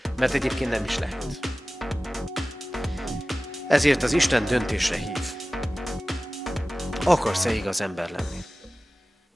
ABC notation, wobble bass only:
X:1
M:4/4
L:1/16
Q:"Swing 16ths" 1/4=129
K:F#m
V:1 name="Wobble bass" clef=bass
F,,, F,,,2 A,,,4 F,,,4 z4 F,,,- | F,,,2 F,,, z4 F,,,4 z4 z | F,,, F,,,2 A,,,4 F,,,4 z4 F,,,- | F,,,2 F,,, z4 F,,,2 F,,,2 F,,,3 F,,2 |
F,,, z4 z F,,,2 z8 |]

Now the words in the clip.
Mert egyébként nem is lehet. Ezért az Isten döntésre hív. Akarsz-e igaz ember lenni?